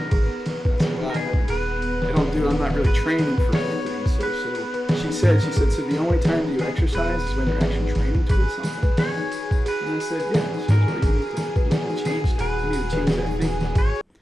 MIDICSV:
0, 0, Header, 1, 7, 480
1, 0, Start_track
1, 0, Key_signature, 5, "minor"
1, 0, Tempo, 681818
1, 82, Time_signature, 4, 2, 24, 8
1, 9864, End_track
2, 0, Start_track
2, 0, Title_t, "Clean electric guitar"
2, 0, Program_c, 0, 27
2, 0, Note_on_c, 0, 70, 86
2, 540, Note_off_c, 0, 70, 0
2, 772, Note_on_c, 0, 70, 68
2, 808, Note_off_c, 0, 70, 0
2, 815, Note_on_c, 0, 68, 83
2, 1056, Note_off_c, 0, 68, 0
2, 1056, Note_on_c, 0, 71, 115
2, 1501, Note_off_c, 0, 71, 0
2, 2015, Note_on_c, 0, 71, 105
2, 2495, Note_off_c, 0, 71, 0
2, 2498, Note_on_c, 0, 73, 102
2, 2975, Note_off_c, 0, 73, 0
2, 2977, Note_on_c, 0, 71, 108
2, 3698, Note_off_c, 0, 71, 0
2, 3701, Note_on_c, 0, 70, 88
2, 4383, Note_off_c, 0, 70, 0
2, 4654, Note_on_c, 0, 68, 79
2, 4717, Note_off_c, 0, 68, 0
2, 4892, Note_on_c, 0, 71, 109
2, 5339, Note_off_c, 0, 71, 0
2, 5851, Note_on_c, 0, 71, 97
2, 6329, Note_off_c, 0, 71, 0
2, 6331, Note_on_c, 0, 73, 96
2, 6779, Note_off_c, 0, 73, 0
2, 6816, Note_on_c, 0, 71, 105
2, 7534, Note_off_c, 0, 71, 0
2, 7537, Note_on_c, 0, 70, 80
2, 8221, Note_off_c, 0, 70, 0
2, 8493, Note_on_c, 0, 68, 88
2, 8733, Note_on_c, 0, 71, 121
2, 8735, Note_off_c, 0, 68, 0
2, 9180, Note_off_c, 0, 71, 0
2, 9703, Note_on_c, 0, 73, 101
2, 9864, Note_off_c, 0, 73, 0
2, 9864, End_track
3, 0, Start_track
3, 0, Title_t, "Celesta"
3, 0, Program_c, 1, 8
3, 0, Control_c, 1, 64, 127
3, 0, Note_on_c, 1, 63, 71
3, 0, Note_on_c, 1, 68, 102
3, 0, Note_on_c, 1, 71, 71
3, 86, Note_off_c, 1, 68, 0
3, 86, Note_on_c, 1, 68, 106
3, 446, Note_off_c, 1, 68, 0
3, 459, Note_off_c, 1, 71, 0
3, 459, Note_on_c, 1, 71, 79
3, 552, Note_off_c, 1, 71, 0
3, 565, Note_on_c, 1, 68, 109
3, 686, Note_off_c, 1, 68, 0
3, 702, Note_off_c, 1, 63, 0
3, 702, Note_on_c, 1, 63, 73
3, 799, Note_off_c, 1, 63, 0
3, 1046, Note_on_c, 1, 68, 93
3, 1406, Note_off_c, 1, 68, 0
3, 1419, Note_on_c, 1, 71, 72
3, 1512, Note_off_c, 1, 71, 0
3, 1524, Note_on_c, 1, 68, 100
3, 1645, Note_off_c, 1, 68, 0
3, 1656, Note_on_c, 1, 63, 73
3, 1756, Note_off_c, 1, 63, 0
3, 2001, Note_on_c, 1, 68, 108
3, 2011, Control_c, 1, 64, 0
3, 2140, Control_c, 1, 64, 127
3, 2364, Note_off_c, 1, 68, 0
3, 2381, Note_on_c, 1, 71, 80
3, 2473, Note_off_c, 1, 71, 0
3, 2480, Note_on_c, 1, 68, 102
3, 2603, Note_off_c, 1, 68, 0
3, 2618, Note_on_c, 1, 63, 76
3, 2717, Note_off_c, 1, 63, 0
3, 2959, Note_on_c, 1, 68, 95
3, 3323, Note_off_c, 1, 68, 0
3, 3334, Note_on_c, 1, 71, 76
3, 3430, Note_off_c, 1, 71, 0
3, 3442, Note_on_c, 1, 68, 98
3, 3564, Note_off_c, 1, 68, 0
3, 3576, Note_on_c, 1, 63, 74
3, 3676, Note_off_c, 1, 63, 0
3, 3916, Note_on_c, 1, 68, 107
3, 4281, Note_off_c, 1, 68, 0
3, 4293, Note_on_c, 1, 71, 77
3, 4390, Note_off_c, 1, 71, 0
3, 4395, Note_on_c, 1, 68, 104
3, 4521, Note_off_c, 1, 68, 0
3, 4532, Note_on_c, 1, 63, 73
3, 4634, Note_off_c, 1, 63, 0
3, 4876, Note_on_c, 1, 68, 86
3, 5241, Note_off_c, 1, 68, 0
3, 5255, Note_on_c, 1, 71, 74
3, 5350, Note_off_c, 1, 71, 0
3, 5356, Note_on_c, 1, 68, 104
3, 5481, Note_off_c, 1, 68, 0
3, 5490, Note_on_c, 1, 63, 69
3, 5593, Note_off_c, 1, 63, 0
3, 5837, Note_on_c, 1, 68, 108
3, 5850, Control_c, 1, 64, 0
3, 5979, Control_c, 1, 64, 127
3, 6202, Note_off_c, 1, 68, 0
3, 6214, Note_on_c, 1, 71, 75
3, 6310, Note_off_c, 1, 71, 0
3, 6319, Note_on_c, 1, 68, 105
3, 6443, Note_off_c, 1, 68, 0
3, 6455, Note_on_c, 1, 63, 71
3, 6556, Note_off_c, 1, 63, 0
3, 6799, Note_on_c, 1, 68, 89
3, 7163, Note_off_c, 1, 68, 0
3, 7176, Note_on_c, 1, 71, 77
3, 7271, Note_off_c, 1, 71, 0
3, 7281, Note_on_c, 1, 68, 105
3, 7404, Note_off_c, 1, 68, 0
3, 7418, Note_on_c, 1, 63, 68
3, 7517, Note_off_c, 1, 63, 0
3, 7761, Note_on_c, 1, 68, 106
3, 8124, Note_off_c, 1, 68, 0
3, 8137, Note_on_c, 1, 71, 76
3, 8231, Note_off_c, 1, 71, 0
3, 8239, Note_on_c, 1, 68, 108
3, 8363, Note_off_c, 1, 68, 0
3, 8375, Note_on_c, 1, 63, 81
3, 8475, Note_off_c, 1, 63, 0
3, 8720, Note_on_c, 1, 68, 99
3, 9084, Note_off_c, 1, 68, 0
3, 9099, Note_on_c, 1, 71, 75
3, 9192, Note_off_c, 1, 71, 0
3, 9201, Note_on_c, 1, 68, 101
3, 9324, Note_off_c, 1, 68, 0
3, 9338, Note_on_c, 1, 63, 72
3, 9437, Note_off_c, 1, 63, 0
3, 9683, Note_on_c, 1, 68, 111
3, 9692, Control_c, 1, 64, 0
3, 9807, Control_c, 1, 64, 127
3, 9864, Note_off_c, 1, 68, 0
3, 9864, End_track
4, 0, Start_track
4, 0, Title_t, "Synth texture"
4, 0, Program_c, 2, 99
4, 5840, Note_on_c, 2, 66, 85
4, 9864, Note_off_c, 2, 66, 0
4, 9864, End_track
5, 0, Start_track
5, 0, Title_t, "String section"
5, 0, Program_c, 3, 48
5, 0, Note_on_c, 3, 59, 84
5, 5843, Note_on_c, 3, 68, 81
5, 5853, Note_off_c, 3, 59, 0
5, 9864, Note_off_c, 3, 68, 0
5, 9864, End_track
6, 0, Start_track
6, 0, Title_t, "Sub bass"
6, 0, Program_c, 4, 38
6, 81, Note_on_c, 4, 32, 99
6, 201, Note_off_c, 4, 32, 0
6, 1044, Note_on_c, 4, 27, 101
6, 1983, Note_off_c, 4, 27, 0
6, 2002, Note_on_c, 4, 32, 99
6, 2121, Note_off_c, 4, 32, 0
6, 3679, Note_on_c, 4, 44, 91
6, 3800, Note_off_c, 4, 44, 0
6, 3919, Note_on_c, 4, 32, 100
6, 4040, Note_off_c, 4, 32, 0
6, 4883, Note_on_c, 4, 27, 106
6, 5117, Note_on_c, 4, 32, 77
6, 5128, Note_off_c, 4, 27, 0
6, 5580, Note_off_c, 4, 32, 0
6, 5599, Note_on_c, 4, 32, 99
6, 5720, Note_off_c, 4, 32, 0
6, 5839, Note_on_c, 4, 32, 102
6, 5960, Note_off_c, 4, 32, 0
6, 7520, Note_on_c, 4, 44, 84
6, 7640, Note_off_c, 4, 44, 0
6, 7760, Note_on_c, 4, 32, 106
6, 7880, Note_off_c, 4, 32, 0
6, 8722, Note_on_c, 4, 27, 95
6, 9662, Note_off_c, 4, 27, 0
6, 9683, Note_on_c, 4, 32, 97
6, 9802, Note_off_c, 4, 32, 0
6, 9864, End_track
7, 0, Start_track
7, 0, Title_t, "Drums"
7, 80, Note_on_c, 9, 51, 89
7, 82, Note_on_c, 9, 36, 111
7, 151, Note_off_c, 9, 51, 0
7, 152, Note_off_c, 9, 36, 0
7, 322, Note_on_c, 9, 51, 74
7, 326, Note_on_c, 9, 38, 38
7, 393, Note_off_c, 9, 51, 0
7, 397, Note_off_c, 9, 38, 0
7, 457, Note_on_c, 9, 36, 93
7, 528, Note_off_c, 9, 36, 0
7, 561, Note_on_c, 9, 51, 84
7, 565, Note_on_c, 9, 38, 123
7, 631, Note_off_c, 9, 51, 0
7, 636, Note_off_c, 9, 38, 0
7, 804, Note_on_c, 9, 51, 74
7, 808, Note_on_c, 9, 38, 47
7, 874, Note_off_c, 9, 51, 0
7, 878, Note_off_c, 9, 38, 0
7, 939, Note_on_c, 9, 36, 93
7, 1009, Note_off_c, 9, 36, 0
7, 1042, Note_on_c, 9, 51, 87
7, 1112, Note_off_c, 9, 51, 0
7, 1283, Note_on_c, 9, 51, 64
7, 1353, Note_off_c, 9, 51, 0
7, 1422, Note_on_c, 9, 38, 43
7, 1492, Note_off_c, 9, 38, 0
7, 1523, Note_on_c, 9, 51, 85
7, 1527, Note_on_c, 9, 38, 108
7, 1594, Note_off_c, 9, 51, 0
7, 1598, Note_off_c, 9, 38, 0
7, 1763, Note_on_c, 9, 51, 69
7, 1768, Note_on_c, 9, 38, 43
7, 1834, Note_off_c, 9, 51, 0
7, 1838, Note_off_c, 9, 38, 0
7, 1903, Note_on_c, 9, 38, 46
7, 1973, Note_off_c, 9, 38, 0
7, 2002, Note_on_c, 9, 36, 116
7, 2003, Note_on_c, 9, 51, 89
7, 2072, Note_off_c, 9, 36, 0
7, 2073, Note_off_c, 9, 51, 0
7, 2242, Note_on_c, 9, 51, 74
7, 2246, Note_on_c, 9, 38, 41
7, 2312, Note_off_c, 9, 51, 0
7, 2317, Note_off_c, 9, 38, 0
7, 2377, Note_on_c, 9, 36, 93
7, 2448, Note_off_c, 9, 36, 0
7, 2482, Note_on_c, 9, 46, 82
7, 2486, Note_on_c, 9, 38, 121
7, 2552, Note_off_c, 9, 46, 0
7, 2556, Note_off_c, 9, 38, 0
7, 2720, Note_on_c, 9, 51, 74
7, 2791, Note_off_c, 9, 51, 0
7, 2856, Note_on_c, 9, 36, 94
7, 2927, Note_off_c, 9, 36, 0
7, 2961, Note_on_c, 9, 51, 90
7, 3031, Note_off_c, 9, 51, 0
7, 3202, Note_on_c, 9, 51, 70
7, 3272, Note_off_c, 9, 51, 0
7, 3336, Note_on_c, 9, 51, 46
7, 3407, Note_off_c, 9, 51, 0
7, 3440, Note_on_c, 9, 51, 88
7, 3444, Note_on_c, 9, 38, 107
7, 3510, Note_off_c, 9, 51, 0
7, 3514, Note_off_c, 9, 38, 0
7, 3681, Note_on_c, 9, 51, 71
7, 3685, Note_on_c, 9, 38, 56
7, 3751, Note_off_c, 9, 51, 0
7, 3756, Note_off_c, 9, 38, 0
7, 3821, Note_on_c, 9, 38, 45
7, 3892, Note_off_c, 9, 38, 0
7, 3918, Note_on_c, 9, 51, 90
7, 3920, Note_on_c, 9, 36, 115
7, 3989, Note_off_c, 9, 51, 0
7, 3990, Note_off_c, 9, 36, 0
7, 4159, Note_on_c, 9, 51, 73
7, 4163, Note_on_c, 9, 38, 39
7, 4229, Note_off_c, 9, 51, 0
7, 4234, Note_off_c, 9, 38, 0
7, 4295, Note_on_c, 9, 36, 92
7, 4365, Note_off_c, 9, 36, 0
7, 4397, Note_on_c, 9, 51, 83
7, 4401, Note_on_c, 9, 38, 110
7, 4467, Note_off_c, 9, 51, 0
7, 4471, Note_off_c, 9, 38, 0
7, 4637, Note_on_c, 9, 51, 71
7, 4642, Note_on_c, 9, 38, 47
7, 4708, Note_off_c, 9, 51, 0
7, 4712, Note_off_c, 9, 38, 0
7, 4774, Note_on_c, 9, 36, 92
7, 4845, Note_off_c, 9, 36, 0
7, 4878, Note_on_c, 9, 51, 88
7, 4948, Note_off_c, 9, 51, 0
7, 5117, Note_on_c, 9, 51, 69
7, 5187, Note_off_c, 9, 51, 0
7, 5257, Note_on_c, 9, 38, 44
7, 5327, Note_off_c, 9, 38, 0
7, 5355, Note_on_c, 9, 51, 80
7, 5360, Note_on_c, 9, 38, 112
7, 5426, Note_off_c, 9, 51, 0
7, 5430, Note_off_c, 9, 38, 0
7, 5597, Note_on_c, 9, 51, 61
7, 5601, Note_on_c, 9, 38, 34
7, 5668, Note_off_c, 9, 51, 0
7, 5672, Note_off_c, 9, 38, 0
7, 5735, Note_on_c, 9, 36, 86
7, 5806, Note_off_c, 9, 36, 0
7, 5838, Note_on_c, 9, 51, 89
7, 5840, Note_on_c, 9, 36, 108
7, 5840, Note_on_c, 9, 54, 54
7, 5909, Note_off_c, 9, 51, 0
7, 5910, Note_off_c, 9, 36, 0
7, 5911, Note_off_c, 9, 54, 0
7, 5973, Note_on_c, 9, 54, 27
7, 6043, Note_off_c, 9, 54, 0
7, 6078, Note_on_c, 9, 51, 72
7, 6082, Note_on_c, 9, 38, 37
7, 6088, Note_on_c, 9, 54, 102
7, 6148, Note_off_c, 9, 51, 0
7, 6152, Note_off_c, 9, 38, 0
7, 6158, Note_off_c, 9, 54, 0
7, 6215, Note_on_c, 9, 36, 98
7, 6215, Note_on_c, 9, 54, 36
7, 6285, Note_off_c, 9, 36, 0
7, 6285, Note_off_c, 9, 54, 0
7, 6318, Note_on_c, 9, 46, 79
7, 6318, Note_on_c, 9, 54, 53
7, 6322, Note_on_c, 9, 38, 113
7, 6388, Note_off_c, 9, 46, 0
7, 6389, Note_off_c, 9, 54, 0
7, 6392, Note_off_c, 9, 38, 0
7, 6457, Note_on_c, 9, 54, 25
7, 6528, Note_off_c, 9, 54, 0
7, 6559, Note_on_c, 9, 51, 74
7, 6566, Note_on_c, 9, 54, 87
7, 6629, Note_off_c, 9, 51, 0
7, 6636, Note_off_c, 9, 54, 0
7, 6696, Note_on_c, 9, 36, 91
7, 6702, Note_on_c, 9, 54, 40
7, 6766, Note_off_c, 9, 36, 0
7, 6772, Note_off_c, 9, 54, 0
7, 6800, Note_on_c, 9, 51, 91
7, 6808, Note_on_c, 9, 54, 53
7, 6871, Note_off_c, 9, 51, 0
7, 6879, Note_off_c, 9, 54, 0
7, 6946, Note_on_c, 9, 54, 24
7, 7016, Note_off_c, 9, 54, 0
7, 7041, Note_on_c, 9, 51, 66
7, 7048, Note_on_c, 9, 54, 85
7, 7111, Note_off_c, 9, 51, 0
7, 7119, Note_off_c, 9, 54, 0
7, 7178, Note_on_c, 9, 51, 47
7, 7180, Note_on_c, 9, 54, 38
7, 7248, Note_off_c, 9, 51, 0
7, 7250, Note_off_c, 9, 54, 0
7, 7280, Note_on_c, 9, 51, 82
7, 7284, Note_on_c, 9, 38, 117
7, 7287, Note_on_c, 9, 54, 59
7, 7350, Note_off_c, 9, 51, 0
7, 7354, Note_off_c, 9, 38, 0
7, 7357, Note_off_c, 9, 54, 0
7, 7420, Note_on_c, 9, 54, 26
7, 7490, Note_off_c, 9, 54, 0
7, 7520, Note_on_c, 9, 51, 65
7, 7525, Note_on_c, 9, 38, 61
7, 7526, Note_on_c, 9, 54, 88
7, 7591, Note_off_c, 9, 51, 0
7, 7595, Note_off_c, 9, 38, 0
7, 7596, Note_off_c, 9, 54, 0
7, 7660, Note_on_c, 9, 38, 48
7, 7661, Note_on_c, 9, 54, 36
7, 7731, Note_off_c, 9, 38, 0
7, 7731, Note_off_c, 9, 54, 0
7, 7761, Note_on_c, 9, 36, 115
7, 7761, Note_on_c, 9, 51, 89
7, 7763, Note_on_c, 9, 54, 52
7, 7832, Note_off_c, 9, 36, 0
7, 7832, Note_off_c, 9, 51, 0
7, 7833, Note_off_c, 9, 54, 0
7, 7899, Note_on_c, 9, 54, 22
7, 7970, Note_off_c, 9, 54, 0
7, 8002, Note_on_c, 9, 54, 93
7, 8003, Note_on_c, 9, 51, 70
7, 8008, Note_on_c, 9, 38, 40
7, 8072, Note_off_c, 9, 54, 0
7, 8074, Note_off_c, 9, 51, 0
7, 8078, Note_off_c, 9, 38, 0
7, 8137, Note_on_c, 9, 36, 94
7, 8140, Note_on_c, 9, 54, 34
7, 8207, Note_off_c, 9, 36, 0
7, 8210, Note_off_c, 9, 54, 0
7, 8244, Note_on_c, 9, 51, 96
7, 8248, Note_on_c, 9, 38, 111
7, 8250, Note_on_c, 9, 54, 53
7, 8314, Note_off_c, 9, 51, 0
7, 8319, Note_off_c, 9, 38, 0
7, 8320, Note_off_c, 9, 54, 0
7, 8375, Note_on_c, 9, 54, 25
7, 8445, Note_off_c, 9, 54, 0
7, 8484, Note_on_c, 9, 51, 72
7, 8484, Note_on_c, 9, 54, 82
7, 8488, Note_on_c, 9, 38, 51
7, 8554, Note_off_c, 9, 51, 0
7, 8555, Note_off_c, 9, 54, 0
7, 8558, Note_off_c, 9, 38, 0
7, 8617, Note_on_c, 9, 36, 95
7, 8624, Note_on_c, 9, 54, 36
7, 8688, Note_off_c, 9, 36, 0
7, 8694, Note_off_c, 9, 54, 0
7, 8722, Note_on_c, 9, 51, 89
7, 8722, Note_on_c, 9, 54, 54
7, 8792, Note_off_c, 9, 51, 0
7, 8793, Note_off_c, 9, 54, 0
7, 8864, Note_on_c, 9, 54, 24
7, 8935, Note_off_c, 9, 54, 0
7, 8963, Note_on_c, 9, 51, 73
7, 8963, Note_on_c, 9, 54, 94
7, 9033, Note_off_c, 9, 51, 0
7, 9034, Note_off_c, 9, 54, 0
7, 9095, Note_on_c, 9, 54, 33
7, 9102, Note_on_c, 9, 38, 44
7, 9165, Note_off_c, 9, 54, 0
7, 9173, Note_off_c, 9, 38, 0
7, 9201, Note_on_c, 9, 51, 87
7, 9205, Note_on_c, 9, 38, 111
7, 9212, Note_on_c, 9, 54, 54
7, 9271, Note_off_c, 9, 51, 0
7, 9275, Note_off_c, 9, 38, 0
7, 9282, Note_off_c, 9, 54, 0
7, 9341, Note_on_c, 9, 54, 25
7, 9411, Note_off_c, 9, 54, 0
7, 9443, Note_on_c, 9, 51, 71
7, 9443, Note_on_c, 9, 54, 95
7, 9448, Note_on_c, 9, 38, 41
7, 9514, Note_off_c, 9, 51, 0
7, 9514, Note_off_c, 9, 54, 0
7, 9518, Note_off_c, 9, 38, 0
7, 9576, Note_on_c, 9, 54, 38
7, 9582, Note_on_c, 9, 38, 44
7, 9646, Note_off_c, 9, 54, 0
7, 9652, Note_off_c, 9, 38, 0
7, 9682, Note_on_c, 9, 36, 115
7, 9683, Note_on_c, 9, 51, 93
7, 9692, Note_on_c, 9, 54, 44
7, 9752, Note_off_c, 9, 36, 0
7, 9753, Note_off_c, 9, 51, 0
7, 9763, Note_off_c, 9, 54, 0
7, 9825, Note_on_c, 9, 54, 23
7, 9864, Note_off_c, 9, 54, 0
7, 9864, End_track
0, 0, End_of_file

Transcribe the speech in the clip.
You know, and I said, well, I haven't, I don't do, I'm not really training for anything. So, so she said, she said, so the only time that you exercise is when you're actually training towards something. And I said, yeah. She goes, well, you need to, you need to change that. You need to change that thinking.